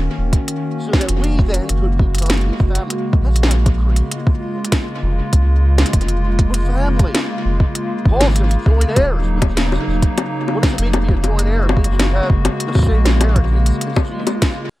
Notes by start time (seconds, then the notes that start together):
Already playing: D#3 A#3 C#4 F#4
0.18 D#1
0.33 kick, closed hi-hat
0.48 closed hi-hat
0.93 kick, snare
1.01 closed hi-hat
1.09 F1, closed hi-hat
1.24 closed hi-hat
1.39 kick
1.54 closed hi-hat
1.69 F#1 C#3 G#3, closed hi-hat
1.99 kick
2.15 closed hi-hat
2.18 closed hi-hat
2.22 closed hi-hat
2.26 snare, closed hi-hat
2.30 closed hi-hat
2.37 closed hi-hat
2.41 closed hi-hat
2.60 F#1, kick
2.75 closed hi-hat
2.90 closed hi-hat
3.13 kick
3.21 A#1
3.36 closed hi-hat
3.43 snare
3.51 closed hi-hat
3.66 kick, closed hi-hat
3.96 closed hi-hat
4.11 A#3 F4, closed hi-hat
4.27 kick
4.65 closed hi-hat
4.72 kick, snare, closed hi-hat
5.02 F1
5.33 C#2, kick, closed hi-hat
5.78 snare, closed hi-hat
5.86 closed hi-hat
5.93 F1, kick, closed hi-hat
6.01 closed hi-hat
6.08 closed hi-hat
6.39 kick, closed hi-hat
6.54 closed hi-hat
6.99 kick, closed hi-hat
7.15 snare, closed hi-hat
7.45 F1
7.60 kick
7.75 closed hi-hat
8.05 G#1, kick
8.21 snare, closed hi-hat
8.36 closed hi-hat
8.51 closed hi-hat
8.66 C#2, kick
8.81 closed hi-hat
8.96 D#1 F#3 D#4, kick, closed hi-hat, high bongo
9.42 kick, closed hi-hat, high bongo
9.57 snare, closed hi-hat
9.72 high bongo
9.87 D#1
10.02 kick, closed hi-hat
10.18 closed hi-hat, high bongo
10.48 high bongo
10.63 kick, snare, closed hi-hat
10.78 F1, closed hi-hat
10.93 closed hi-hat, high bongo
11.09 kick
11.24 closed hi-hat, high bongo
11.39 F#1 G#3 F#4, closed hi-hat
11.69 high bongo
11.77 kick
11.84 closed hi-hat
11.99 snare, closed hi-hat, high bongo
12.30 F#1, kick
12.45 closed hi-hat, high bongo
12.60 closed hi-hat
12.75 kick, high bongo
12.79 kick
12.83 kick
12.87 A#1, kick
13.05 snare, closed hi-hat
13.21 closed hi-hat, high bongo
13.36 kick, closed hi-hat
13.66 closed hi-hat
13.81 F4, closed hi-hat
13.96 kick, high bongo
14.27 closed hi-hat, high bongo
14.42 kick, snare, closed hi-hat